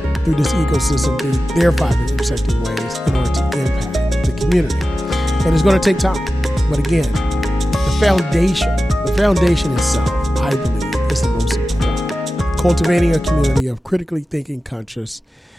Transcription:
Already playing: F3 G#3 C#4 G#4 C#5
0.04 C#2 A#4
0.15 A#4, finger snap, kick, cross-stick
0.33 G#4
0.44 C2 D#3 A#3 C4 G#4 C5
0.74 A#4, kick, shaker
0.92 shaker
1.03 C5, shaker
1.19 G#4, finger snap, cross-stick, shaker
1.32 kick, shaker
1.49 A#4, shaker
1.61 C2, finger snap, cross-stick, shaker
1.78 C5, finger snap, cross-stick, shaker
1.91 A#1 A#4, kick, shaker
2.08 shaker
2.19 G#4, finger snap, cross-stick, shaker
2.37 G#1, shaker
2.49 A#4, kick, shaker
2.65 C5, shaker
2.77 A#4 F5, finger snap, cross-stick, shaker
2.95 D#5, shaker
3.06 C#2 F3 G#3 C#4 F#4, kick, shaker
3.15 G#4
3.25 shaker
3.36 F5, shaker
3.52 C#5, finger snap, cross-stick, shaker
3.65 C#5, kick, shaker
3.81 shaker
3.94 A#1 D#5, shaker
4.12 C#5, shaker
4.24 G#1, kick, shaker
4.41 G#4, shaker
4.52 finger snap, cross-stick, shaker
4.70 C#2 A#4, shaker
4.81 F3 G#3 C#4 G#4, finger snap, kick, cross-stick, shaker
4.98 shaker
5.10 C2 D#3 A#3 C4 G#4 C5, shaker
5.28 shaker
5.40 A#4, kick, shaker
5.58 shaker
5.69 C5, shaker
5.85 G#4, finger snap, cross-stick, shaker
5.98 kick, shaker
6.15 A#4, shaker
6.27 C2, finger snap, cross-stick, shaker
6.44 C5, finger snap, cross-stick, shaker
6.57 A#1 A#4, kick, shaker
6.74 shaker
6.85 G#4, finger snap, cross-stick, shaker
7.03 G#1, shaker
7.14 C2 D#3 A#3 C4 G#4, kick, shaker
7.31 shaker
7.43 G#1 A#4, finger snap, cross-stick, shaker
7.61 shaker
7.72 C#2 F3 G#3 C#4 G#4 C#5, kick, crash, shaker
7.91 shaker
8.03 F5, shaker
8.18 C#5 F5, finger snap, cross-stick, shaker
8.32 C#5, kick, shaker
8.48 shaker
8.60 A#1 D#5 F5, shaker
8.78 C#5, shaker
8.90 G#1 D#5, kick, shaker
9.07 G#4, shaker
9.18 finger snap, cross-stick, shaker
9.36 C#2 A#4 C#5, shaker
9.47 F3 G#3 C#4 G#4, finger snap, kick, cross-stick, shaker
9.64 shaker
9.76 C2 D#3 A#3 C4 G#4 C5, shaker
9.94 shaker
10.06 A#4 C5, kick, shaker
10.24 shaker
10.36 C5, shaker
10.51 G#4 D#5, finger snap, cross-stick, shaker
10.65 kick, shaker
10.81 A#4, shaker
10.93 C2 C5, finger snap, cross-stick, shaker
11.10 C5, finger snap, cross-stick, shaker
11.23 A#1 A#4, kick, shaker
11.40 shaker
11.51 G#4, finger snap, cross-stick, shaker
11.69 G#1, shaker
11.80 D#3 A#3 C4 G#4, kick, shaker
11.97 shaker
12.09 A#4 D#5, finger snap, cross-stick, shaker
12.27 shaker
12.38 C#2 F3 G#3 C#4 G#4 C#5, kick, shaker
12.57 shaker
12.68 F5, shaker
12.84 C#5 F5, finger snap, cross-stick, shaker
12.98 C#5, kick, shaker
13.14 shaker
13.26 A#1 C#5 D#5, shaker
13.44 C#5, shaker
13.56 G#1 A#4, kick, shaker

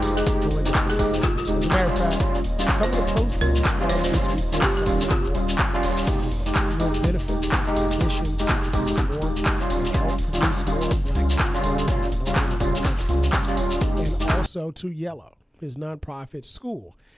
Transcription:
Already playing: G#3 D#4 F4 G4 C5 D#5
0.02 F1, closed hi-hat, open hi-hat
0.17 G#4, closed hi-hat, shekere
0.26 G#3 D#4 G4, kick, closed hi-hat, shekere
0.41 snare, shekere
0.51 F1, closed hi-hat, open hi-hat
0.65 G#3 D#4 G4, closed hi-hat, shekere
0.74 kick, snare, clap, closed hi-hat, shekere
0.90 G#4, shekere
0.99 F1 G#3 D#4 G4 G#4, kick, closed hi-hat, open hi-hat
1.13 closed hi-hat, shekere
1.23 F4, kick, clap, closed hi-hat, shekere
1.38 F1 F4, shekere
1.47 D#1 G#3 D#4 G4, closed hi-hat, open hi-hat
1.62 snare, closed hi-hat, shekere
1.71 kick, snare, clap, closed hi-hat, shekere
1.86 G3 C#4 F4, shekere
1.96 D#1 A#3 D#4 C#5 D#5, snare, closed hi-hat, open hi-hat
2.11 closed hi-hat, shekere
2.20 G3 C#4 F4, kick, closed hi-hat, shekere
2.35 shekere
2.44 D#1, closed hi-hat, open hi-hat
2.59 G3 C#4 F4, closed hi-hat, shekere
2.68 kick, snare, clap, closed hi-hat, shekere
2.83 C5, shekere
2.92 D#1 G3 C#4 F4, closed hi-hat, open hi-hat
3.07 closed hi-hat, shekere
3.17 kick, closed hi-hat, shekere
3.32 D#1, snare, shekere
3.41 C#2 G3 C#4 F4 A#4, closed hi-hat, open hi-hat
3.56 snare, closed hi-hat, shekere
3.65 kick, snare, clap, closed hi-hat, shekere
3.80 G3 C#4 F4, shekere
3.89 D#1 C5, snare, closed hi-hat, open hi-hat
3.97 snare, closed hi-hat
4.04 C5, snare, closed hi-hat, shekere
4.09 snare, closed hi-hat
4.13 G3 C#4 F4, kick, closed hi-hat, shekere
4.29 snare, shekere
4.38 D#1, closed hi-hat, open hi-hat
4.52 G3 C#4 F4, closed hi-hat, shekere
4.62 G4, kick, snare, clap, closed hi-hat, shekere
4.77 G4, shekere
4.85 D#1 G3 C#4 F4, kick, closed hi-hat, open hi-hat
5.01 closed hi-hat, shekere
5.10 F4, kick, clap, closed hi-hat, shekere
5.25 D#1, shekere
5.34 D#1 G3 C#4 F4, closed hi-hat, open hi-hat
5.49 closed hi-hat, shekere
5.59 kick, clap, closed hi-hat, shekere
5.73 G3 C#4 F4, shekere
5.83 D#1, snare, closed hi-hat, open hi-hat
5.90 snare, closed hi-hat
5.97 snare, closed hi-hat, shekere
6.03 snare, closed hi-hat
6.07 G#3 D#4 G4, kick, closed hi-hat, crash, shekere
6.22 shekere
6.31 F1, closed hi-hat, open hi-hat
6.46 G#3 D#4 G4, closed hi-hat, shekere
6.55 kick, snare, clap, closed hi-hat, shekere
6.71 shekere
6.79 F1 G#3 D#4 G4, closed hi-hat, open hi-hat
6.94 closed hi-hat, shekere
7.03 kick, closed hi-hat, shekere
7.19 F1, snare, shekere
7.28 D#1 G#3 D#4 G4, closed hi-hat, open hi-hat
7.43 snare, closed hi-hat, shekere
7.52 kick, snare, clap, closed hi-hat, shekere
7.67 G#3 D#4 G4, shekere
7.76 F1, closed hi-hat, open hi-hat
7.91 closed hi-hat, shekere
8.00 G#3 D#4 G4, kick, closed hi-hat, shekere
8.15 snare, shekere
8.25 F1, closed hi-hat, open hi-hat
8.39 G#3 D#4 G4, closed hi-hat, shekere
8.49 kick, snare, clap, closed hi-hat, shekere
8.64 shekere
8.72 F1 G#3 D#4 G4, kick, closed hi-hat, open hi-hat
8.87 closed hi-hat, shekere
8.97 kick, clap, closed hi-hat, shekere
9.12 F1, shekere
9.21 D#1 G#3 D#4 G4, closed hi-hat, open hi-hat
9.36 snare, closed hi-hat, shekere
9.45 kick, snare, clap, closed hi-hat, shekere
9.60 G3 C#4 F4, shekere
9.70 D#1, snare, closed hi-hat, open hi-hat
9.85 closed hi-hat, shekere
9.94 G3 C#4 F4, kick, closed hi-hat, shekere
10.09 shekere
10.18 D#1, closed hi-hat, open hi-hat
10.33 G3 C#4 F4, closed hi-hat, shekere
10.42 kick, snare, clap, closed hi-hat, shekere
10.58 shekere
10.67 D#1 G3 C#4 F4, closed hi-hat, open hi-hat
10.82 closed hi-hat, shekere
10.91 kick, closed hi-hat, shekere
11.06 D#1, snare, shekere
11.15 C#2 G3 C#4 F4, closed hi-hat, open hi-hat
11.30 snare, closed hi-hat, shekere
11.39 kick, snare, clap, closed hi-hat, shekere
11.54 G3 C#4 F4, shekere
11.63 D#1, closed hi-hat, open hi-hat
11.78 closed hi-hat, shekere
11.87 G3 C#4 F4, kick, closed hi-hat, shekere
12.03 snare, shekere
12.12 D#1, closed hi-hat, open hi-hat
12.26 G3 C#4 F4, closed hi-hat, shekere
12.36 kick, snare, clap, closed hi-hat, shekere
12.51 shekere
12.60 D#1 G3 C#4 F4, kick, closed hi-hat, open hi-hat
12.75 closed hi-hat, shekere
12.84 kick, snare, clap, closed hi-hat, shekere
12.99 D#1, snare, closed hi-hat, shekere
13.08 C#2 G3 C#4 F4, closed hi-hat, open hi-hat
13.23 snare, closed hi-hat, shekere
13.32 kick, snare, clap, closed hi-hat, shekere
13.47 G3 C#4 F4, shekere
13.57 D#1, snare, closed hi-hat, open hi-hat
13.71 closed hi-hat, shekere
13.81 G#3 G4, kick, closed hi-hat, shekere
13.97 shekere
14.06 F1, closed hi-hat, open hi-hat
14.20 G#3 D#4 G4, closed hi-hat, shekere
14.30 kick, snare, clap, closed hi-hat, shekere

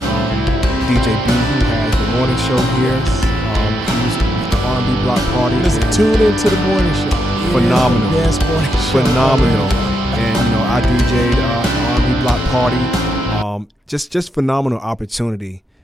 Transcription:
Already playing: C3 G3 C4 E4 G6
0.00 C2
0.30 C2 C4 E4
0.47 kick
0.62 C2 C4 E4 G6, kick, crash
0.80 snare
0.95 C3 G3 C4 E4, kick
1.26 C2 C3 G3 D4 E4 F#6, snare, crash
1.30 C4 E4
1.60 G1 C4, kick
1.92 A1 A2 E3 A3 C4 E4 E6, kick, crash
2.24 A1
2.56 A1 C4 E6, snare, crash
2.89 A1
3.07 kick
3.22 A1 E4 A6, kick, crash
3.54 A2 E3 A3 C4 E4, kick
3.86 A1 A2 E3 A3 C4 E4 E6, snare, crash
4.19 A1 F#3, kick
4.51 G1 G2 D3 G3 B3 D4 D6, kick, crash
4.84 G1
5.16 G1 B3 E4 G6, snare, crash
5.49 G1 D4
5.66 kick
5.81 G1 D4 G4 G6, kick, crash
5.98 snare
6.13 G2 D3 G3 B3 D4, kick
6.45 G1 G2 D3 G3 B3 D4 G4 E6, snare, crash
6.79 G1 D4, kick
7.10 G1 G2 D3 G3 B3 D4 D6, kick, crash
7.44 G1
7.75 G1 B3 D6, snare, crash
8.08 G1 D4
8.25 kick
8.40 G1 G6, kick, crash
8.56 snare
8.72 G2 D3 G3 B3 D4, kick
9.05 G1 G2 D3 G3 B3 D4 E6, snare, crash
9.38 B1 F#3 D4, kick
9.69 C2 C3 G3 C4 E4 E6, kick, crash
10.04 C2
10.34 C2 G3 G6, snare, crash
10.66 C2 C4 E4
10.84 kick
10.98 C2 C4 E4 G6, kick, crash
11.16 snare
11.31 C3 G3 C4 E4, kick
11.63 C2 C3 G3 C4 D4 E4 F#6, snare, crash
11.97 C2 C4, kick
12.28 A1 A2 E3 A3 C4 E4 E6, kick, crash
12.61 A1
12.93 A1 C4 E6, snare, crash
13.26 A1

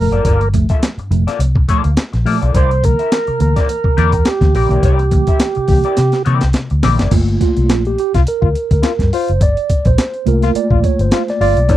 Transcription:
Already playing: F1 A#4
0.11 F#1 F3 A3 A#3 F4 A4 D5, closed hi-hat
0.25 G1 G2 A#3 F4 A4 D5, kick, closed hi-hat
0.41 F3 A3, muted clean electric guitar stroke, closed hi-hat
0.53 A#2 F3 A3, muted clean electric guitar stroke, kick, closed hi-hat
0.69 A#3 F4 A4 E5, kick, closed hi-hat
0.82 F3 A3, muted clean electric guitar stroke, snare, closed hi-hat
0.98 G2, muted fingered electric bass stroke, muted clean electric guitar stroke, closed hi-hat
1.11 F1 A#2 F3 A3, closed hi-hat
1.27 A#3 F4 A4 D5, snare, closed hi-hat
1.39 C2 F3 A3, muted clean electric guitar stroke, closed hi-hat
1.55 G2, muted clean electric guitar stroke, kick
1.68 A#2 F3 A3 A#3 F4 A4 D5, kick, closed hi-hat
1.84 D2, muted clean electric guitar stroke, closed hi-hat
1.97 muted clean electric guitar stroke, snare, closed hi-hat
2.13 A#1, muted clean electric guitar stroke, snare, closed hi-hat
2.25 A#2 F3 A3 A#3 F4 A4 D5, open hi-hat
2.42 B1 A#3 F4 A4 D5, closed hi-hat
2.54 C2 C3 C4 E4 A#4 C5 D5, kick, closed hi-hat
2.71 E3 A#3, muted clean electric guitar stroke, closed hi-hat
2.83 D3 E3 A#3 A#4, muted clean electric guitar stroke, kick, closed hi-hat
2.99 C4 E4 A#4 E5, closed hi-hat
3.11 E3 A#3, muted clean electric guitar stroke, snare, closed hi-hat
3.27 C3, muted clean electric guitar stroke, muted fingered electric bass stroke, closed hi-hat
3.39 D2 D3 E3 A#3 A#4, closed hi-hat
3.56 C4 E4 A#4 D5, kick, snare, closed hi-hat
3.68 E3 A#3, muted clean electric guitar stroke, closed hi-hat
3.84 C3, muted clean electric guitar stroke, kick
3.97 E2 D3 E3 A#3 C4 E4 A#4 D5, closed hi-hat
4.12 muted clean electric guitar stroke, kick, closed hi-hat
4.25 G4, muted clean electric guitar stroke, snare, closed hi-hat
4.41 D2 D3 E3 A#3, muted clean electric guitar stroke, kick, snare, closed hi-hat
4.55 A#1 C3 C4 E4 G4 A#4 D5, open hi-hat
4.69 B1 D3 E3 A#3 C4 E4 A#4 D5, closed hi-hat
4.82 C2 C3 C4 E4 A#4 D5, kick, closed hi-hat
4.99 E3 A#3, muted clean electric guitar stroke, closed hi-hat
5.11 D3 E3 A#3, muted clean electric guitar stroke, kick, closed hi-hat
5.27 C4 E4 A#4 E5, kick, closed hi-hat
5.40 E3 A#3, muted clean electric guitar stroke, snare, closed hi-hat
5.55 C3, muted clean electric guitar stroke, muted fingered electric bass stroke, closed hi-hat
5.68 C2 D3 E3 A#3 G4, kick, open hi-hat
5.84 C4 E4 A#4 D5, closed hi-hat
5.97 C3 E3 A#3, snare, closed hi-hat
6.12 C3, muted clean electric guitar stroke, snare, closed hi-hat
6.25 C3 D3 E3 A#3 C4 E4 A#4 D5, closed hi-hat
6.41 C2, muted clean electric guitar stroke, snare, closed hi-hat
6.53 C3, muted clean electric guitar stroke, snare, closed hi-hat
6.70 D2, muted clean electric guitar stroke, closed hi-hat
6.83 A#1 D3 E3 A#3 C4 E4 A#4 D5, snare, open hi-hat
6.99 F#1 E3 A#3 C4 E4 A#4 D5, snare, closed hi-hat
7.11 G1 A3 A#3 F4, kick, closed hi-hat, crash
7.28 closed hi-hat
7.41 F4, kick, closed hi-hat
7.57 C2, closed hi-hat
7.69 A#1, snare, closed hi-hat
7.85 G4, closed hi-hat
7.98 G4, closed hi-hat
8.14 C2 F4, kick, snare, closed hi-hat
8.27 A#4, closed hi-hat
8.41 D2 F4, kick
8.55 closed hi-hat
8.71 D2 A#4, kick, closed hi-hat
8.82 F4, snare, closed hi-hat
8.99 G2, kick, snare, closed hi-hat
9.13 F4 C5, open hi-hat
9.28 F#1, closed hi-hat
9.41 G1 D5, kick, closed hi-hat
9.57 closed hi-hat
9.70 kick, closed hi-hat
9.85 A#1 C5, kick, closed hi-hat
9.98 snare, closed hi-hat
10.14 closed hi-hat
10.26 C2 A3 A#3 F4 A#4, closed hi-hat
10.42 F4, snare, closed hi-hat
10.55 D5, muted fingered electric bass stroke, closed hi-hat
10.70 A#1 F4, kick
10.84 C#5, kick, closed hi-hat
10.99 G1 C5, closed hi-hat
11.11 F4, snare, closed hi-hat
11.28 D5, snare, closed hi-hat
11.40 G1 F4 D5, open hi-hat
11.56 B1, closed hi-hat
11.69 C2 A#3 C4 D4 E4 A#4 D5, kick, closed hi-hat

